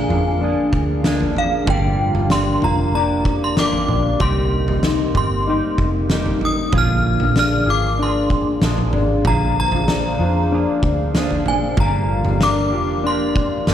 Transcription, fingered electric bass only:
0.09 F2
0.73 D2
1.68 G1
2.15 G1
2.62 F1
3.58 G1
3.89 A#1
4.20 C2
5.15 G1
5.78 F1
6.73 A#1
7.20 A#1
7.67 G#1
8.62 A#1
8.93 G#1
9.25 A#1
10.19 F2
10.83 D2
11.78 G1
12.25 G1
12.73 F1
13.67 G1

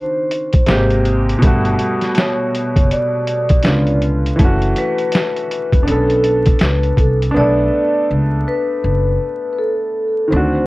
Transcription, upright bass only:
0.69 G#1
1.43 G1
2.77 F#1
3.66 C#2
4.39 F#1
5.73 E1
5.88 B1
6.62 C#2
6.98 C2
7.36 B1
8.10 C#2
8.84 F#1
10.32 D2

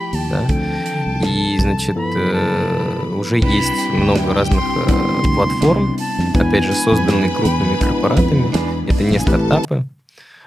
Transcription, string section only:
Already playing: G4 G5
0.50 A4 A5
1.96 B4 B5
3.42 G4 G5
6.34 B4 B5
8.90 D4 D5
8.99 E4 E5
9.10 F4 F5
9.19 G#4 G#5
9.27 A4 A5

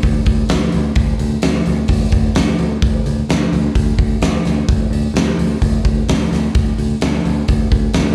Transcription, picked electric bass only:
0.04 D2
0.27 D2
0.51 D2
0.74 D2
0.96 D2
1.20 D2
1.44 D2
1.67 D2
1.89 D2
2.13 D2
2.37 D2
2.60 D2
2.83 D2
3.06 D2
3.29 D2
3.52 D2
3.76 D2
3.99 D2
4.22 D2
4.45 D2
4.69 D2
4.91 D2
5.14 D2
5.38 D2
5.62 D2
5.85 D2
6.09 D2
6.31 D2
6.55 D2
6.78 D2
7.02 D2
7.26 D2
7.49 D2
7.72 D2
7.96 D2

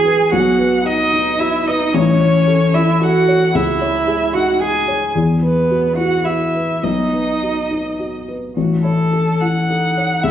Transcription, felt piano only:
Already playing: E2 E4 F#4 B4
0.05 B4
0.33 B1
0.59 B4
0.85 F#4
1.13 D#4
1.40 F#4
1.67 B4
1.94 A1
2.20 C#5
2.48 A4
2.75 E4
3.02 A4
3.28 C#5
3.55 C#2
3.81 C#5
4.08 G#4
4.35 D#4
4.61 G#4
4.88 C#5
5.15 E2
5.43 B4
5.71 F#4
5.97 E4
6.26 F#4
6.55 B4
6.83 B1
7.13 B4
7.43 F#4
7.71 D#4
7.99 F#4
8.28 B4
8.57 A1
8.85 C#5
9.13 A4
9.42 E4
9.70 A4
9.97 C#5
10.24 C#2

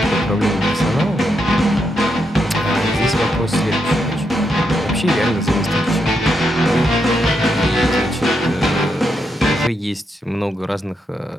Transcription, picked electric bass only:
0.03 E1
0.21 G#1
0.41 G#1
0.80 D2
1.18 E1
1.39 B1
1.57 E1
1.96 E1
2.35 G#1
2.73 A1
2.93 G1
3.14 E1
3.33 G#1
3.51 G#1
3.91 D2
4.29 E1
4.50 B1
4.69 E1
5.09 E1
5.48 G#1
5.87 G#1
6.07 A1
6.26 E1
6.85 A#1
7.24 A1
7.64 B1
8.02 E1
8.22 E1
8.43 E1
8.62 G1
9.42 D2

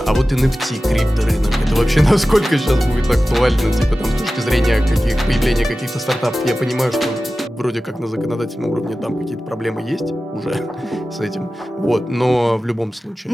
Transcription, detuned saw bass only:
0.06 D1
0.15 D1
0.38 D1
0.84 A1
1.44 D1
2.21 D1
2.67 A1
2.90 D1
3.13 A1
3.81 D1
4.04 D1
4.50 A1
5.10 D1

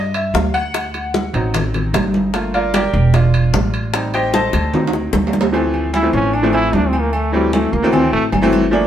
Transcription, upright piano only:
Already playing: D#5
0.15 E5
0.35 F5
0.54 F#5
1.33 F#3 C4 D#4
2.34 A3 A#3 F4
2.54 F4 A#4 D5 F5
2.74 G4 A#4 D5 G5
3.14 G#3 D4 F4
3.93 G3 C4 D#4
4.14 G4 C5 D#5 G5
4.34 A4 C5 D#5 A5
4.73 F#3 C4 D#4
5.52 E3 F3 A3 C4
6.02 E3 F3 A3 C4
6.42 E3 F3 A3 C4
6.52 E3 F3 A3 C4
7.32 E3 F#3 A3 C4
7.82 E3 F#3 A3 C4
8.42 E3 F#3 A3 C4
8.71 F3 A3 A#3 D4

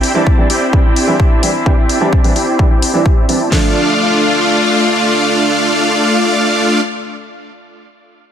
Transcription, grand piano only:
0.14 E3 G3 C4 D4
0.38 E3 G3 C4 D4
0.73 E3 G3 C4 D4
1.07 E3 G3 C4 D4
1.42 E3 G3 C4 D4
1.66 E3 G3 C4 D4
2.00 E3 G3 C4 D4
2.24 E3 G3 C4 D4
2.59 E3 G3 C4 D4
2.93 E3 G3 C4 D4
3.28 E3 G3 C4 D4
3.50 D3 F3 A3 D4

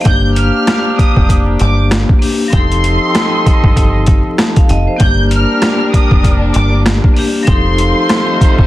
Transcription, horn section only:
0.06 A#3 D4 G4
2.52 C4 A4 D#5
5.00 G3 D4 A#4
7.48 A3 F4 C5

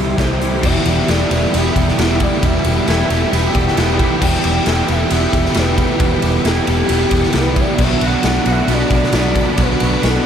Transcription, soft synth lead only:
Already playing: E5
0.19 C5
0.66 E5
1.09 D5
1.56 E5
1.99 E5
2.22 D5
2.44 E5
2.89 E5
4.23 G5
4.91 E5
5.15 E5
5.58 B4
6.01 B4
6.46 G4
7.39 B4
7.60 D5
7.83 E5
8.06 F#5
8.51 E5
8.73 D5
8.96 D5
9.18 D5
9.62 B4
10.07 A4

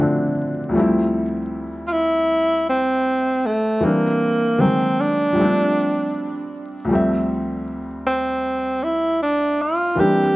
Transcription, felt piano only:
Already playing: D3
0.00 F3 A3 C4 D4
0.69 D2 F3
0.73 G3 A3 C4
0.79 E4
3.80 E3 G3 A#3 C4
3.85 D4
4.58 D#3 F#3 G#3 A#3
5.32 F3 G3
5.38 A3 C4
5.43 D4
6.85 D2 F3
6.89 G3 A3 C4
6.95 E5
9.96 E3 G3 A#3 C4
10.01 D4

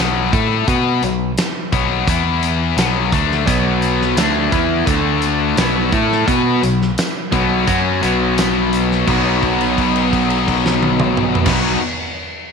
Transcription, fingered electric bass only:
0.00 B1
0.33 A2
0.68 B2
1.02 B1
1.73 B1
2.07 E2
2.77 B1
3.13 D2
3.47 B1
4.17 D2
4.52 E2
4.87 D2
5.57 B1
5.93 A2
6.28 B2
6.63 B1
7.33 B1
7.68 F#2
8.03 B1
9.08 B1
11.46 B1

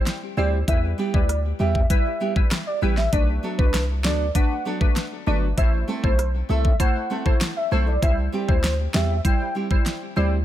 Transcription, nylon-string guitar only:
0.37 G3 C4 E4 G4
0.98 G3 B3 E4 G4
1.59 G3 B3 E4 G4
2.20 G3 B3 E4 G4
2.36 muted nylon-string guitar stroke
2.81 G3 B3 E4 G4
2.97 muted nylon-string guitar stroke
3.43 F#3 B3 D4 A4
4.04 F#3 B3 D4 A4
4.65 F#3 B3 D4 A4
4.81 muted nylon-string guitar stroke
5.26 F#3 B3 D4 A4
5.88 A3 C4 E4 A4
6.49 A3 C4 E4 A4
7.10 A3 C4 E4 A4
7.25 muted nylon-string guitar stroke
7.71 A3 C4 E4 A4
7.87 muted nylon-string guitar stroke
8.32 G3 C4 E4 G4
8.94 G3 C4 E4 G4
9.55 G3 C4 E4 G4
9.70 muted nylon-string guitar stroke
10.16 G3 C4 E4 G4

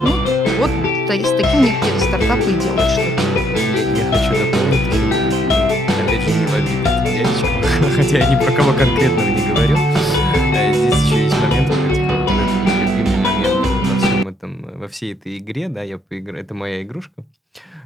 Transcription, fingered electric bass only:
0.07 C2
0.27 C3
0.46 C2
0.76 E2
1.43 C2
1.82 G2
2.01 B1
2.21 A2
2.50 C2
2.79 C2
3.17 G2
3.38 B1
3.56 A2
3.85 C2
4.15 C2
4.53 G2
4.73 B1
4.92 A2
5.20 C2
5.50 C2
5.89 G2
6.08 B1
6.27 A2
6.56 C2
6.85 B1
7.24 D2
7.44 F1
7.63 E2
7.92 B1
8.21 B1
8.60 D2
8.79 F1
8.98 E2
9.27 C2
9.57 D2
9.95 A1
10.15 C2
10.35 C3
10.63 D2
10.93 D2
11.31 A1
11.51 C2
11.70 C3
11.99 B1
12.29 C2
12.47 B1
13.06 B1
13.54 C3
13.83 C3
14.03 C2

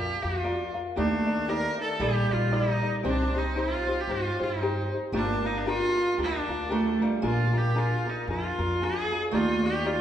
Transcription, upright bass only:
Already playing: F2
0.24 F2
0.97 D#2
2.00 A#1
2.31 A#1
3.05 C2
4.08 G2
4.40 G2
5.12 G1
6.18 D2
6.48 D2
7.23 A#1
8.28 F2
8.59 F2
9.32 D#2

